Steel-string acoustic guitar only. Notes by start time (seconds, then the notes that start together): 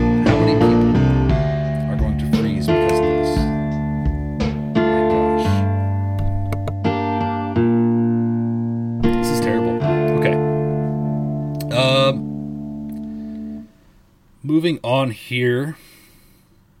Already playing: A#2 D3 D4
0.26 A2
0.60 A#2
0.95 C3
1.29 D2
2.68 A3 D4 F4
3.03 D4
3.37 D2
4.75 A3 D4 F4
5.10 D4
5.45 G2
6.84 A#3 D4 G4
7.20 D4
7.56 A#2
9.03 A#3 D4 F4
9.42 D4
9.80 D2 D3 A3
9.85 D4 F4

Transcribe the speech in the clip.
How many people are going to freeze because of this? My gosh. This is terrible. Okay. Um moving on here.